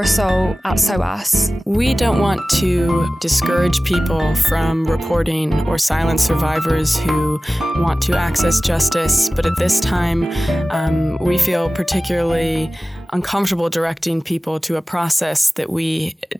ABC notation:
X:1
M:4/4
L:1/16
Q:1/4=115
K:Dm
V:1 name="Grand piano"
a'2 a'12 z2 | d'2 e'4 c'4 d'4 f'2 | a'2 a'12 z2 | d'2 e'4 c'4 d'4 f'2 |
e'4 e'4 e'6 z2 | d2 e4 c2 d3 g3 f2- | f12 z4 |]
V:2 name="Clean electric guitar"
[G,A,E] z2 [G,A,E] z [G,A,E] [G,A,E] z3 [G,A,E] [G,A,F] z2 [G,A,E] [G,A,E] | [F,CE] z2 [F,CE] z [F,CE] [F,CE] z3 [F,CE] [F,CF] z2 [F,CE] z | [B,FA] z2 [B,FA] z [B,FA] [B,FA] z3 [B,FA] [B,FB] z2 [B,FA] [B,FA] | [DFB] z2 [DFB] z [DFB] [DFB] z3 [DFB] [DFc] z2 [DFB] [DFB] |
[A,EG]2 z [A,EG] z [A,EG] [A,EG] z3 [A,EG] [A,EA] z2 [A,EG] [A,EG] | [F,CE] z2 [F,CE] z2 [F,CE] z2 [F,CE] z4 [F,CE] z | [B,FA] z2 [B,FA] z2 [B,FA] z2 [B,FA] z4 [B,FA] z |]
V:3 name="Fingered electric bass" clef=bass
F,,,2 F,,,2 z E,,, z F,,, z2 F,,,2 z E,,, C,, ^C,, | D,,2 z D,, C,,2 D,,2 z C,, z D,, C,,2 ^F,,,2 | G,,,2 G,,,2 z F,,, z G,,, z2 G,,,2 z F,,, B,,, =B,,, | C,,2 z C,, B,,,2 C,,2 z B,,, z D,, C,,2 E,,,2 |
F,,,2 F,,,2 z E,,, z F,,, F,, E,, z C,, A,,, F,,, z G,,, | D,,2 z D,, C,,2 D,,2 z C,, z D,, C,,2 ^F,,,2 | G,,,2 G,,,2 z F,,, z G,,, z2 G,,,2 z F,,, F,,, ^F,,, |]